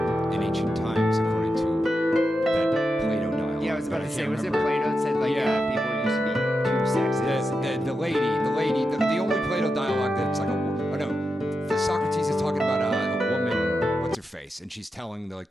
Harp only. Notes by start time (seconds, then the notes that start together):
Already playing: G4 A4 B4 D5
0.96 A4
1.85 B4
2.16 C5
2.46 E5
2.76 D5
4.53 A4
5.46 E5
5.77 D5
6.06 B4
6.35 B4
6.65 A4
6.96 G4
8.15 A4
9.01 E5
9.30 D5
9.88 G4
11.70 A4
12.60 E5
12.92 D5
13.20 B4
13.51 B4
13.82 A4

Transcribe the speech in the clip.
in ancient times, according to that Plato dialogue. Yeah, I was about to say, was remember. it Plato that said like Yeah. uh, people were used to be two sexes? The the, and- the lady, the lady, the, the only Plato dialogue that's like a oh no. Socrates is talking about uh, a woman, what's her face, and she's telling the, like